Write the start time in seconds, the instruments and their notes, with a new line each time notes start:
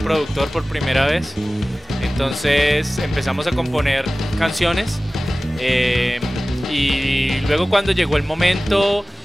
0.00 fingered electric bass G#2, kick, ride bell
0.14 snare
0.26 fingered electric bass G#1, open hi-hat
0.40 kick, snare, ride bell
0.53 fingered electric bass G#1, ride bell
0.81 fingered electric bass F1, snare, ride bell
0.94 kick, snare, ride bell
1.09 fingered electric bass D#2, ride bell
1.22 snare
1.36 fingered electric bass G#2, open hi-hat
1.62 fingered electric bass B1, kick, ride bell
1.89 fingered electric bass B1, snare, ride bell
2.03 kick, snare, ride bell
2.16 fingered electric bass B2, kick, ride bell
2.31 snare
2.43 fingered electric bass B1, snare, open hi-hat
2.57 kick, snare, ride bell
2.70 fingered electric bass B1, ride bell
2.97 fingered electric bass G#1, snare, ride bell
3.11 kick, snare
3.25 fingered electric bass F#2, ride bell
3.40 snare
3.52 fingered electric bass B2, kick, ride bell
3.65 ride bell
3.78 fingered electric bass G#1, kick, ride bell
4.05 fingered electric bass G#1, snare, ride bell
4.19 snare, ride bell
4.33 fingered electric bass G#2, kick, snare, ride bell
4.47 snare
4.60 fingered electric bass G#1, open hi-hat
4.73 kick, snare, ride bell
4.87 fingered electric bass G#1, ride bell
5.14 fingered electric bass F1, snare, ride bell
5.28 kick, snare, ride bell
5.42 fingered electric bass D#2, ride bell
5.56 snare
5.68 fingered electric bass A#1, open hi-hat
5.82 snare
5.95 fingered electric bass B1, kick, ride bell
6.22 fingered electric bass B1, snare, ride bell
6.36 kick, snare, ride bell
6.48 fingered electric bass B2, kick, snare, ride bell
6.63 snare
6.75 fingered electric bass B1, open hi-hat
6.89 muted fingered electric bass stroke, kick, snare, ride bell
7.02 fingered electric bass B1, snare, ride bell
7.29 fingered electric bass G#1, snare, ride bell
7.44 kick, snare
7.58 fingered electric bass F#2, ride bell
7.72 snare
7.85 fingered electric bass A#1, kick, ride bell
7.99 ride bell
8.12 fingered electric bass G#1, kick, ride bell
8.39 fingered electric bass G#1, snare, ride bell
8.53 snare, ride bell
8.66 fingered electric bass G#2, kick, ride bell
8.81 snare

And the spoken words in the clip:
productor por primera vez. Entonces empezamos a componer canciones eh, y luego cuando llegó el momento,